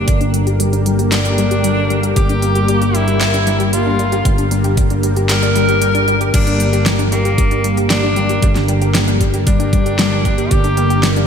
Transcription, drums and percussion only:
0.08 kick loud
0.08 closed hi-hat medium
0.21 closed hi-hat soft
0.34 closed hi-hat medium
0.47 closed hi-hat soft
0.60 closed hi-hat medium
0.73 closed hi-hat soft
0.86 closed hi-hat medium
0.99 closed hi-hat soft
1.12 snare loud
1.12 closed hi-hat medium
1.25 closed hi-hat soft
1.38 closed hi-hat medium
1.51 closed hi-hat soft
1.64 closed hi-hat loud
1.90 closed hi-hat soft
2.03 closed hi-hat soft
2.16 kick loud
2.16 closed hi-hat medium
2.29 closed hi-hat soft
2.42 closed hi-hat medium
2.55 closed hi-hat soft
2.68 closed hi-hat medium
2.82 closed hi-hat soft
2.95 closed hi-hat medium
3.08 closed hi-hat soft
3.21 snare loud
3.21 closed hi-hat medium
3.34 closed hi-hat soft
3.47 closed hi-hat medium
3.60 closed hi-hat soft
3.73 closed hi-hat medium
3.99 closed hi-hat soft
4.12 closed hi-hat soft
4.25 kick loud
4.25 closed hi-hat medium
4.38 closed hi-hat soft
4.51 closed hi-hat medium
4.64 closed hi-hat soft
4.77 kick loud
4.77 closed hi-hat medium
4.90 closed hi-hat soft
5.03 closed hi-hat medium
5.16 closed hi-hat soft
5.29 snare loud
5.29 closed hi-hat medium
5.43 closed hi-hat soft
5.56 closed hi-hat medium
5.69 closed hi-hat soft
5.82 closed hi-hat medium
5.95 closed hi-hat soft
6.08 closed hi-hat soft
6.21 closed hi-hat soft
6.34 kick loud
6.34 closed hi-hat loud
6.34 crash loud
6.47 closed hi-hat soft
6.60 closed hi-hat medium
6.73 closed hi-hat soft
6.86 snare loud
6.86 closed hi-hat medium
6.99 closed hi-hat soft
7.12 closed hi-hat medium
7.25 closed hi-hat soft
7.38 kick loud
7.38 closed hi-hat medium
7.51 closed hi-hat soft
7.64 closed hi-hat medium
7.77 closed hi-hat soft
7.90 snare loud
7.90 closed hi-hat loud
8.16 closed hi-hat soft
8.29 closed hi-hat soft
8.42 kick loud
8.42 closed hi-hat loud
8.56 snare soft
8.56 closed hi-hat soft
8.68 closed hi-hat medium
8.82 closed hi-hat soft
8.95 snare loud
8.95 closed hi-hat loud
9.08 closed hi-hat soft
9.21 kick medium
9.21 closed hi-hat medium
9.34 closed hi-hat soft
9.47 kick loud
9.47 closed hi-hat loud
9.60 closed hi-hat soft
9.73 kick loud
9.73 closed hi-hat medium
9.86 closed hi-hat soft
9.99 snare loud
9.99 closed hi-hat loud
10.25 kick medium
10.25 closed hi-hat soft
10.38 closed hi-hat soft
10.51 kick loud
10.51 closed hi-hat medium
10.64 closed hi-hat soft
10.77 closed hi-hat medium
10.90 closed hi-hat soft
11.03 snare loud
11.03 closed hi-hat medium
11.16 closed hi-hat soft

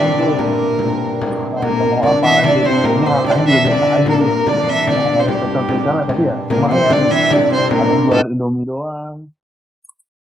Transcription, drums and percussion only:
0.39 frame drum medium
0.60 frame drum soft
0.79 frame drum medium
1.21 frame drum medium
1.62 frame drum medium
2.03 frame drum medium
2.24 frame drum soft
2.44 frame drum medium
2.84 frame drum medium
3.24 frame drum medium
3.45 frame drum soft
3.65 frame drum medium
4.06 frame drum medium
4.47 frame drum medium
4.68 frame drum soft
4.87 frame drum medium
5.28 frame drum medium
5.69 frame drum medium
6.09 frame drum medium
6.50 frame drum medium
6.90 frame drum loud
7.11 frame drum soft
7.30 frame drum loud
7.71 frame drum loud
8.11 frame drum medium

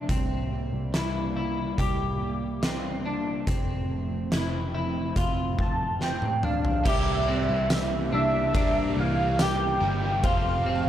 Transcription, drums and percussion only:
0.09 kick loud
0.09 closed hi-hat medium
0.94 snare medium
0.94 closed hi-hat medium
1.78 kick medium
1.78 closed hi-hat medium
2.63 snare loud
2.63 closed hi-hat medium
3.47 kick loud
3.47 closed hi-hat medium
4.32 snare loud
4.32 closed hi-hat medium
5.16 kick medium
5.16 closed hi-hat medium
5.59 kick medium
6.01 snare soft
6.22 high tom medium
6.43 mid tom medium
6.65 floor tom medium
6.86 kick loud
6.86 crash loud
7.70 snare loud
7.70 ride medium
7.70 tambourine medium
8.55 kick loud
8.55 ride medium
9.39 snare loud
9.39 ride medium
9.39 tambourine medium
10.24 kick loud
10.24 ride medium

